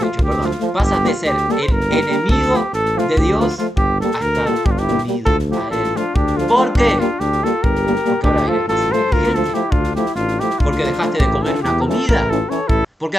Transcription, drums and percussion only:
0.19 kick
0.31 snare
0.42 snare
0.51 snare
0.60 snare
0.80 kick
0.92 snare
1.05 snare
1.25 snare
1.37 snare
1.49 snare
1.68 kick
1.81 snare
1.91 snare
2.01 snare
2.12 snare
2.29 kick
2.42 snare
2.54 snare
2.73 snare
2.86 snare
2.98 snare
3.17 kick
3.40 snare
3.50 snare
3.59 snare
3.77 kick
4.01 snare
4.11 snare
4.21 snare
4.34 snare
4.46 snare
4.55 snare
4.66 kick
4.77 snare
4.88 snare
4.98 snare
5.08 snare
5.27 kick
5.39 snare
5.52 snare
5.72 snare
5.84 snare
5.96 snare
6.16 kick
6.27 snare
6.38 snare
6.47 snare
6.57 snare
6.75 kick
6.87 snare
7.01 snare
7.20 snare
7.32 snare
7.45 snare
7.64 kick
7.76 snare
7.87 snare
7.96 snare
8.05 snare
8.24 kick
8.37 snare
8.68 snare
8.81 snare
8.93 snare
9.12 kick
9.24 snare
9.35 snare
9.45 snare
9.54 snare
9.72 kick
9.84 snare
9.96 snare
10.06 snare
10.16 snare
10.28 snare
10.40 snare
10.50 snare
10.60 kick
10.72 snare
10.84 snare
10.93 snare
11.02 snare
11.20 kick
11.45 snare
11.55 snare
11.65 snare
11.90 snare
12.09 kick
12.32 snare
12.51 snare
12.69 kick

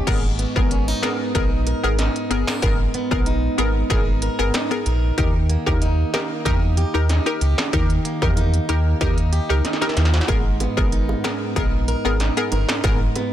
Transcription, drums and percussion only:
0.07 kick, closed hi-hat, crash
0.39 closed hi-hat
0.56 kick
0.71 closed hi-hat
1.03 finger snap, snare, closed hi-hat
1.35 kick, closed hi-hat
1.67 closed hi-hat
1.99 snare, closed hi-hat
2.16 closed hi-hat
2.31 closed hi-hat
2.47 finger snap, snare
2.62 kick, closed hi-hat
2.94 closed hi-hat
3.11 kick
3.26 closed hi-hat
3.58 closed hi-hat
3.90 kick, closed hi-hat
4.22 closed hi-hat
4.54 finger snap, snare, closed hi-hat
4.71 closed hi-hat
4.86 closed hi-hat
5.18 kick, closed hi-hat
5.50 closed hi-hat
5.67 kick
5.82 closed hi-hat
6.14 finger snap, snare, closed hi-hat
6.46 kick, closed hi-hat
6.77 closed hi-hat
7.09 snare, closed hi-hat
7.26 closed hi-hat
7.41 closed hi-hat
7.58 finger snap, snare
7.73 kick, closed hi-hat
7.90 closed hi-hat
8.05 closed hi-hat
8.22 kick
8.37 closed hi-hat
8.54 closed hi-hat
8.69 closed hi-hat
9.01 kick, closed hi-hat
9.18 closed hi-hat
9.33 closed hi-hat
9.65 snare, closed hi-hat
9.73 snare
9.82 snare, closed hi-hat
9.89 snare
9.97 snare, closed hi-hat
10.05 snare
10.14 snare
10.21 snare
10.29 kick, closed hi-hat, high bongo
10.60 closed hi-hat, high bongo
10.77 kick
10.92 closed hi-hat
11.09 high bongo
11.24 finger snap, snare, closed hi-hat, high bongo, low bongo
11.56 kick, closed hi-hat, high bongo
11.88 closed hi-hat
12.20 snare, closed hi-hat
12.37 closed hi-hat
12.52 closed hi-hat, low bongo
12.69 finger snap, snare
12.84 kick, closed hi-hat, high bongo
13.16 closed hi-hat, high bongo

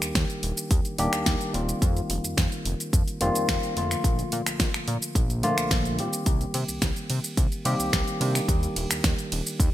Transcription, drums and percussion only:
0.02 finger snap, closed hi-hat, shaker
0.15 kick, snare, closed hi-hat, shaker
0.30 closed hi-hat, shaker
0.43 open hi-hat
0.57 closed hi-hat, shaker
0.71 kick, closed hi-hat, shaker
0.85 closed hi-hat, shaker
0.98 open hi-hat
1.13 finger snap, closed hi-hat, shaker
1.26 kick, snare, closed hi-hat, shaker
1.41 closed hi-hat, shaker
1.54 open hi-hat
1.69 closed hi-hat, shaker
1.82 kick, closed hi-hat, shaker
1.97 closed hi-hat, shaker
2.10 open hi-hat
2.24 closed hi-hat, shaker
2.38 kick, snare, closed hi-hat, shaker
2.52 closed hi-hat, shaker
2.65 open hi-hat
2.80 closed hi-hat, shaker
2.93 kick, closed hi-hat, shaker
3.08 closed hi-hat, shaker
3.21 open hi-hat
3.35 closed hi-hat, shaker
3.49 finger snap, kick, snare, closed hi-hat, shaker
3.63 closed hi-hat, shaker
3.77 open hi-hat
3.91 finger snap, closed hi-hat, shaker
4.04 kick, closed hi-hat, shaker
4.19 closed hi-hat, shaker
4.32 open hi-hat
4.46 finger snap, closed hi-hat, shaker
4.60 kick, snare, closed hi-hat, shaker
4.74 finger snap, closed hi-hat, shaker
4.88 open hi-hat
5.02 closed hi-hat, shaker
5.15 kick, closed hi-hat, shaker
5.30 closed hi-hat, shaker
5.43 open hi-hat
5.58 finger snap, closed hi-hat, shaker
5.71 kick, snare, closed hi-hat, shaker
5.85 closed hi-hat, shaker
5.99 open hi-hat
6.13 closed hi-hat, shaker
6.26 kick, closed hi-hat, shaker
6.41 closed hi-hat, shaker
6.54 open hi-hat, ride
6.68 closed hi-hat, shaker
6.82 kick, snare, closed hi-hat, shaker
6.96 closed hi-hat, shaker
7.10 open hi-hat, ride
7.24 closed hi-hat, shaker
7.37 kick, closed hi-hat, shaker
7.52 closed hi-hat, shaker
7.65 open hi-hat, ride
7.80 closed hi-hat, shaker
7.93 finger snap, kick, snare, closed hi-hat, shaker
8.08 closed hi-hat, shaker
8.21 open hi-hat, ride
8.35 finger snap, closed hi-hat, shaker
8.48 kick, closed hi-hat, shaker
8.63 closed hi-hat, shaker
8.76 open hi-hat, ride
8.91 finger snap, closed hi-hat, shaker
9.04 kick, snare, closed hi-hat, shaker
9.19 closed hi-hat, shaker
9.32 open hi-hat, ride
9.47 closed hi-hat, shaker
9.60 kick, closed hi-hat, shaker

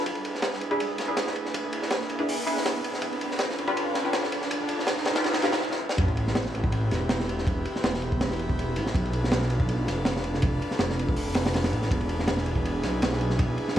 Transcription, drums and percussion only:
0.06 kick, ride
0.15 ride
0.25 ride
0.35 snare
0.42 snare, ride
0.53 snare
0.61 ride
0.71 kick
0.80 ride
0.98 snare, ride
1.17 snare, ride
1.27 snare
1.36 ride
1.45 snare
1.54 kick, ride
1.73 ride
1.82 snare
1.90 snare, ride
2.01 snare
2.09 ride
2.19 kick
2.29 open hi-hat
2.47 ride
2.57 snare
2.66 snare, ride
2.84 ride
2.94 snare
3.02 kick, ride
3.13 ride
3.21 ride
3.31 snare
3.39 snare, ride
3.49 snare
3.58 ride
3.68 kick
3.77 ride
3.94 snare, ride
4.13 snare, ride
4.23 snare
4.32 ride
4.42 snare
4.51 kick, ride
4.69 ride
4.79 snare
4.87 snare, ride
4.97 snare
5.05 snare, ride
5.15 snare, ride
5.24 snare, ride
5.34 snare, ride
5.42 snare, ride
5.52 snare, ride
5.61 snare
5.71 snare
5.89 snare
5.98 kick, ride
6.08 ride
6.17 ride
6.27 snare
6.35 snare, ride
6.45 snare
6.55 ride
6.64 kick
6.72 ride
6.91 snare, ride
7.09 snare, ride
7.20 snare
7.29 ride
7.38 snare
7.47 kick, ride
7.65 ride
7.76 snare
7.84 snare, ride
7.94 snare
8.02 ride
8.12 kick
8.21 snare, ride
8.31 snare
8.39 ride
8.49 kick
8.59 ride
8.76 ride
8.86 snare
8.95 kick, ride
9.05 ride
9.13 ride
9.24 snare
9.31 snare, ride
9.42 snare
9.50 ride
9.60 kick
9.69 ride
9.87 snare, ride
10.05 snare, ride
10.16 snare
10.24 ride
10.34 snare
10.42 kick, ride
10.62 ride
10.71 snare
10.79 snare, ride
10.90 snare
10.99 ride
11.09 kick
11.16 open hi-hat
11.34 snare, ride
11.45 snare, ride
11.54 snare, ride
11.64 snare, ride
11.73 ride
11.82 snare
11.91 kick, ride
12.01 ride
12.09 ride
12.19 snare
12.28 snare, ride
12.37 snare
12.46 ride
12.55 kick
12.65 ride
12.83 snare, ride
13.02 snare, ride
13.12 snare
13.21 ride
13.30 snare
13.39 kick, ride
13.58 ride
13.68 snare

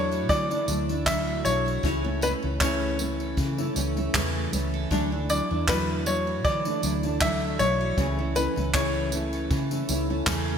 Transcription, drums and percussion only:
0.12 tambourine
0.29 kick, tambourine
0.51 tambourine
0.68 tambourine
0.70 tambourine
0.89 tambourine
1.06 kick, clap, tambourine
1.45 tambourine
1.68 tambourine
1.84 kick, tambourine
2.22 tambourine
2.61 kick, clap, tambourine
2.99 tambourine
3.20 tambourine
3.38 kick, tambourine
3.58 tambourine
3.76 tambourine
3.78 tambourine
3.97 tambourine
4.14 kick, clap, tambourine
4.53 tambourine
4.91 kick, tambourine
5.29 tambourine
5.68 kick, clap, tambourine
6.06 tambourine
6.45 kick, tambourine
6.65 tambourine
6.83 tambourine
7.03 tambourine
7.21 kick, clap, tambourine
7.59 tambourine
7.98 kick, tambourine
8.36 tambourine
8.57 tambourine
8.74 kick, clap, tambourine
9.12 tambourine
9.33 tambourine
9.51 kick, tambourine
9.71 tambourine
9.89 tambourine
10.27 kick, clap, tambourine

